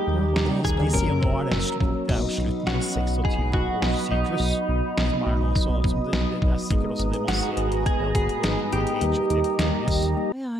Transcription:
Already playing: G4 D#5 A#5 D#6
0.07 D#2 G3 A#3 D#4
0.22 D#2
0.36 D#2 G3 A#3 D#4, snare
0.65 D#2 G3 A#3 D#4 G#4, kick
0.79 D#2
0.94 F#1 F#3 A#3 C#4 F#4 A#4 C#5 E6, kick
1.08 F#2
1.22 F#1 F#3 A#3 C#4, kick
1.51 F#1 F#3 A#3 C#4, snare
1.80 A#1 F#3 A#3 C#4, kick
2.09 B1 F#3 B3 D#4 F#4 D#5 B5 D#6, kick, crash
2.38 B1 F#3 B3 D#4
2.67 B1 F#3 B3 C#4 F#4, snare
2.96 B1 F#3 B3 D#4
3.10 B1
3.24 F#3 B3 D#4 G#4, kick
3.39 B1
3.53 B1 F#3 B3 D#4 F#4, kick
3.82 B1 F#3 B3 D#4, snare
4.11 B1 F#3 B3 D#4
4.40 B1 F#3 B3 D#4
4.69 B1 F#3 B3 D#4
4.97 B1 F#3 B3 D#4, snare
5.26 B1 F#3 B3 D#4
5.41 B1
5.55 F#3 B3 D#4, kick
5.70 B1
5.84 B1 F#3 B3 D#4, kick
6.13 B1 F#3 B3 D#4, snare
6.42 B1 F#3 B3 D#4, kick
6.70 G#1 G#3 B3 D#4 G#4 B4 A#5, kick, closed hi-hat
6.99 G#1 G#3 B3 D#4, closed hi-hat
7.13 closed hi-hat
7.28 G#1 G#3 B3 D#4 F#4, snare, closed hi-hat
7.57 G#1 G#3 B3 D#4, closed hi-hat
7.71 G#1, closed hi-hat
7.86 G#3 B3 D#4 G#4, kick, closed hi-hat
8.00 G#1
8.15 G#1 G#3 B3 F#4 G#4, kick, closed hi-hat
8.29 closed hi-hat
8.44 G#1 G#3 B3 D#4, snare, closed hi-hat
8.72 G#1 G#3 B3 D#4 G4, closed hi-hat
8.87 closed hi-hat
9.01 D#2 G3 A#3 D#4 G4 D#5 A#5, closed hi-hat
9.30 D#2 G3 A#3 D#4, closed hi-hat
9.44 closed hi-hat
9.59 D#2 G3 A#3 D#4, snare, closed hi-hat
9.88 D#2 G3 A#3 D#4, kick, closed hi-hat
10.02 D#2, closed hi-hat
10.17 G3 A#3 D#4

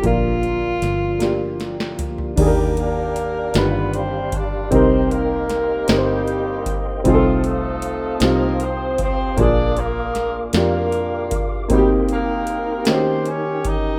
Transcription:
Already playing: F4
0.02 A#1 A#2 D3 F3 A#3 D4 F4 A#4, kick, closed hi-hat
0.06 F4
0.43 closed hi-hat
0.82 G1, snare, closed hi-hat
1.19 A#3 D4 F4 G4, snare, closed hi-hat
1.60 snare, closed hi-hat
1.80 snare
1.99 D2, closed hi-hat, floor tom
2.18 floor tom
2.36 D#2 D#3 G3 A#3 D4 G4 D5 G5 A#5, kick, closed hi-hat, crash
2.41 G#4
2.47 A#4
2.77 A#3 D4 G4 A#4, closed hi-hat
3.16 closed hi-hat
3.54 G1 G2 D#3 B3 D4 F4 G4 B4 D5 F5 B5, snare, closed hi-hat
3.93 C4 C5, closed hi-hat
4.32 D4 D5, kick, closed hi-hat
4.71 C2 C3 C4 D#4 G4 A#4 C5 D#5 G5 C6, kick, closed hi-hat
5.11 A#3 D#4 G4 A#4, closed hi-hat
5.49 snare, closed hi-hat
5.88 G1 G3 A#3 C4 D#4 G4 A#4, snare, closed hi-hat
5.98 C5
6.28 closed hi-hat
6.66 kick, closed hi-hat
7.04 C2 C3 F3 A3 C4 D#4 F4 G#4 C5 F5 A5 D#6, kick, closed hi-hat
7.14 A4
7.44 A3 D#4 F4 A4, closed hi-hat
7.82 closed hi-hat
8.20 C2 C4 D#4 F4, snare, closed hi-hat
8.24 A#3 G4 A#4
8.60 C4 C5, closed hi-hat
8.98 C4 C5, kick, closed hi-hat
9.37 A#1 A#2 A#3 D4 F4 G#4 A#4 D5 D6, kick, closed hi-hat
9.77 A#3 D4 F4 A#4, closed hi-hat
10.15 snare, closed hi-hat
10.53 F2 A#3 D4 F4 G4 A#4, snare, closed hi-hat
10.92 closed hi-hat
11.31 kick, closed hi-hat
11.68 C3 G3 A#3 C4 D#4 G4 G5 C6, kick, closed hi-hat
11.73 D#4 F#4
11.79 G4
12.09 A#3 D#4 G4 A#4, closed hi-hat
12.47 closed hi-hat
12.85 D#3 A#3 C4 C#4 D#4 F#4 G4 A#4 C5 G5, snare, closed hi-hat
12.96 G4
13.26 C#4 C#5, closed hi-hat
13.65 D#4 D#5, kick, closed hi-hat

